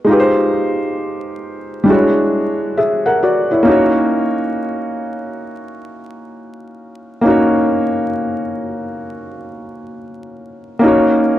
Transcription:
0.04 1.82 G#3 medium
0.04 1.83 D#4 medium
0.09 1.84 F4 medium
0.09 1.85 G4 medium
0.13 0.19 B4 medium
0.20 1.90 C5 medium
1.84 1.94 G3 medium
1.84 3.62 D4 medium
1.88 3.64 G#3 medium
1.88 2.76 E4 medium
1.88 2.77 F#4 medium
1.92 2.78 C#5 medium
2.77 3.04 G#4 medium
2.77 3.04 E5 medium
3.06 3.22 A#4 soft
3.06 3.21 F#5 medium
3.23 3.50 F#4 medium
3.23 3.49 D5 medium
3.51 3.94 E4 medium
3.51 3.70 C#5 medium
3.63 7.19 A#3 medium
3.63 7.20 C#4 medium
3.67 7.21 D#4 medium
3.67 7.22 F#4 medium
3.71 7.23 C#5 medium
7.21 10.77 A#3 medium
7.21 10.78 C#4 medium
7.26 10.79 D#4 medium
7.26 10.81 F#4 medium
7.30 10.82 C#5 medium
10.79 11.38 A#3 medium
10.79 11.38 C#4 medium
10.84 11.38 D#4 medium
10.84 11.38 F#4 medium
10.88 11.38 C#5 medium

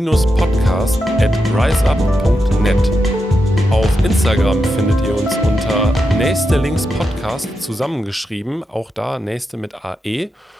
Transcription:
0.11 0.96 A1 loud
0.11 0.34 A3 medium
0.11 1.96 A3 medium
0.11 1.96 C4 medium
0.11 0.34 E4 medium
0.11 1.96 G4 medium
0.11 0.34 G4 medium
0.11 0.68 A4 loud
0.11 0.35 B4 medium
0.11 0.35 C5 medium
0.11 kick loud
0.11 low conga medium
0.11 shaker medium
0.27 shaker medium
0.38 1.24 A3 medium
0.38 1.24 E4 medium
0.38 1.25 G4 medium
0.38 1.25 A4 medium
0.38 1.25 C5 medium
0.38 cross-stick medium
0.38 mid tom medium
0.38 high bongo soft
0.38 shaker medium
0.54 high bongo soft
0.54 low bongo medium
0.54 shaker medium
0.66 1.01 C5 loud
0.66 kick medium
0.66 high bongo medium
0.66 shaker medium
0.80 low bongo medium
0.80 shaker medium
0.93 shaker medium
1.01 1.56 E5 loud
1.06 cross-stick medium
1.06 shaker soft
1.18 1.60 A2 medium
1.18 kick loud
1.18 low conga medium
1.18 shaker medium
1.33 cross-stick medium
1.33 shaker medium
1.45 cross-stick loud
1.45 low bongo medium
1.45 shaker medium
1.55 1.74 D5 loud
1.60 kick medium
1.60 shaker medium
1.71 1.93 A1 loud
1.71 2.09 E5 loud
1.71 kick medium
1.71 clap medium
1.71 high bongo medium
1.71 shaker medium
1.86 cross-stick medium
1.86 mid tom medium
1.86 shaker soft
1.97 2.19 G1 medium
1.97 2.41 G3 medium
1.97 4.35 G3 medium
1.97 2.42 D4 medium
1.97 4.35 F#4 medium
1.97 2.42 F#4 medium
1.97 4.35 A4 medium
1.97 2.42 A4 medium
1.97 4.35 B4 medium
1.97 2.43 B4 medium
1.97 low conga medium
1.97 shaker medium
2.08 2.27 D5 loud
2.12 shaker medium
2.25 3.08 G1 loud
2.25 2.60 B4 loud
2.25 kick loud
2.25 low conga medium
2.25 shaker medium
2.39 shaker medium
2.50 3.36 G3 medium
2.50 3.37 D4 medium
2.50 3.37 F#4 medium
2.50 3.37 A4 medium
2.50 3.38 D5 medium
2.50 mid tom medium
2.50 high bongo soft
2.50 shaker medium
2.61 2.77 B4 medium
2.66 cross-stick medium
2.66 high bongo soft
2.66 low bongo medium
2.66 shaker medium
2.78 3.15 B4 medium
2.78 kick medium
2.78 high bongo medium
2.78 shaker medium
2.92 low bongo medium
2.92 shaker medium
3.05 cross-stick medium
3.05 shaker medium
3.14 3.31 A4 medium
3.19 shaker soft
3.31 3.73 G2 loud
3.31 4.07 A4 medium
3.31 kick loud
3.31 low conga medium
3.31 shaker medium
3.46 shaker medium
3.57 cross-stick loud
3.57 low bongo medium
3.57 shaker medium
3.72 kick medium
3.72 shaker medium
3.84 4.05 G1 loud
3.84 kick medium
3.84 clap medium
3.84 high bongo medium
3.84 shaker medium
3.99 mid tom medium
3.99 shaker soft
4.10 4.32 D2 loud
4.10 snare medium
4.10 low conga medium
4.10 shaker medium
4.25 cross-stick medium
4.25 shaker medium
4.36 4.58 C3 medium
4.36 6.48 C3 medium
4.36 4.59 C4 medium
4.36 6.47 C4 medium
4.36 8.58 D4 medium
4.36 6.48 E4 medium
4.36 4.59 E4 medium
4.36 4.93 B4 loud
4.36 4.60 B4 medium
4.36 4.60 D5 medium
4.36 kick loud
4.36 low conga medium
4.36 shaker medium
4.52 shaker medium
4.63 5.49 C3 medium
4.63 5.49 C4 medium
4.63 5.49 E4 medium
4.63 5.50 C5 medium
4.63 5.50 E5 medium
4.63 cross-stick medium
4.63 mid tom medium
4.63 high bongo medium
4.63 shaker medium
4.78 high bongo soft
4.78 low bongo medium
4.78 shaker medium
4.90 5.26 C5 loud
4.90 kick medium
4.90 high bongo medium
4.90 shaker medium
5.04 low bongo medium
5.04 shaker medium
5.17 shaker medium
5.26 5.81 E5 loud
5.31 cross-stick medium
5.31 shaker medium
5.43 kick loud
5.43 low conga medium
5.43 shaker medium
5.58 cross-stick medium
5.58 shaker medium
5.69 cross-stick loud
5.69 low bongo medium
5.69 shaker medium
5.79 5.98 D5 loud
5.84 kick medium
5.84 shaker medium
5.96 6.23 E5 loud
5.96 kick medium
5.96 clap medium
5.96 high bongo medium
5.96 shaker medium
6.11 cross-stick medium
6.11 mid tom medium
6.11 shaker soft
6.23 6.51 E5 loud
6.23 low conga medium
6.23 shaker medium
6.37 shaker soft
6.48 6.71 E3 medium
6.48 8.60 E3 medium
6.48 6.71 B3 medium
6.48 8.60 F#4 medium
6.48 6.72 F#4 medium
6.48 8.60 A4 medium
6.48 6.72 A4 medium
6.48 8.09 D5 loud
6.48 6.72 D5 medium
6.48 kick loud
6.48 low conga medium
6.48 shaker medium
6.64 shaker medium
6.75 7.61 E3 medium
6.75 7.61 B3 medium
6.75 7.62 F#4 medium
6.75 6.84 G#4 medium
6.75 7.63 D5 medium
6.75 mid tom medium
6.75 high bongo medium
6.75 low bongo medium
6.75 shaker medium
6.84 7.65 A4 medium
6.91 cross-stick medium
6.91 high bongo soft
6.91 low bongo medium
6.91 shaker medium
7.02 kick medium
7.02 clap medium
7.02 high bongo medium
7.02 shaker medium
7.17 low bongo medium
7.17 shaker medium
7.29 cross-stick medium
7.29 shaker medium
7.44 snare medium
7.44 shaker soft
7.56 low conga medium
7.56 shaker medium
7.71 shaker medium
7.82 cross-stick loud
7.82 low bongo medium
7.82 shaker medium
7.97 shaker medium
8.09 clap medium
8.09 high bongo medium
8.09 shaker medium
8.24 mid tom medium
8.24 shaker soft
8.35 snare medium
8.35 low conga medium
8.35 shaker medium
8.50 cross-stick medium
8.50 shaker medium

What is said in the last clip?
podcast at riseup.net. Auf Instagram findet ihr uns unter nächste Links Podcast zusammengeschrieben, auch da nächste mit AE.